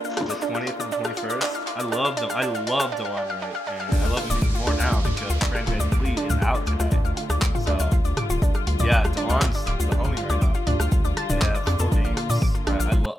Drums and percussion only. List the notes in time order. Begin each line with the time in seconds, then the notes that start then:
0.05 cabasa
0.17 cross-stick, mid tom, open hi-hat
0.30 cabasa
0.41 cabasa
0.55 cross-stick, cabasa
0.67 open hi-hat
0.80 mid tom, cabasa
0.91 cabasa
1.04 cross-stick, cabasa
1.17 open hi-hat
1.30 cabasa
1.41 cross-stick, clap, mid tom, cabasa
1.55 cabasa
1.67 open hi-hat
1.80 cabasa
1.92 cross-stick, cabasa
2.05 mid tom, cabasa
2.17 open hi-hat
2.30 cross-stick, cabasa
2.42 cabasa
2.55 cabasa
2.67 mid tom, open hi-hat
2.80 cross-stick, cabasa
3.92 kick, crash, cabasa
4.05 cabasa
4.17 cross-stick, open hi-hat
4.30 cabasa
4.42 kick, mid tom, cabasa
4.55 cabasa
4.67 cross-stick, open hi-hat
4.80 cabasa
4.92 kick, cabasa
5.04 cross-stick, mid tom, cabasa
5.17 open hi-hat
5.30 cabasa
5.42 kick, clap, cabasa
5.55 cross-stick, cabasa
5.67 mid tom, open hi-hat
5.80 cabasa
5.92 kick, cross-stick, cabasa
6.05 cabasa
6.17 open hi-hat
6.30 mid tom, cabasa
6.42 kick, cross-stick, cabasa
6.55 cabasa
6.67 open hi-hat
6.80 cross-stick, cabasa
6.91 kick, mid tom, cabasa
7.05 cabasa
7.17 open hi-hat
7.30 cross-stick, cabasa
7.42 kick, clap, cabasa
7.55 mid tom, cabasa
7.67 cross-stick, open hi-hat
7.79 cabasa
7.92 kick, cabasa
8.05 cabasa
8.17 cross-stick, mid tom, open hi-hat
8.30 cabasa
8.42 kick, cabasa
8.54 cross-stick, cabasa
8.67 open hi-hat
8.79 mid tom, cabasa
8.92 kick, cabasa
9.05 cross-stick, cabasa
9.17 open hi-hat
9.29 cabasa
9.42 kick, cross-stick, clap, mid tom, cabasa
9.54 cabasa
9.67 open hi-hat
9.80 cabasa
9.92 kick, cross-stick, cabasa
10.04 mid tom, cabasa
10.17 open hi-hat
10.30 cross-stick, cabasa
10.42 kick, cabasa
10.54 cabasa
10.67 mid tom, open hi-hat
10.80 cross-stick, cabasa
10.92 kick, cabasa
11.05 cabasa
11.17 cross-stick, open hi-hat
11.30 mid tom, cabasa
11.42 kick, clap, cabasa
11.55 cabasa
11.67 cross-stick, open hi-hat
11.79 cabasa
11.92 kick, cabasa
12.05 cabasa
12.17 cross-stick, open hi-hat
12.30 cabasa
12.42 kick, mid tom, cabasa
12.55 cabasa
12.67 cross-stick, open hi-hat
12.80 cabasa
12.92 kick, cabasa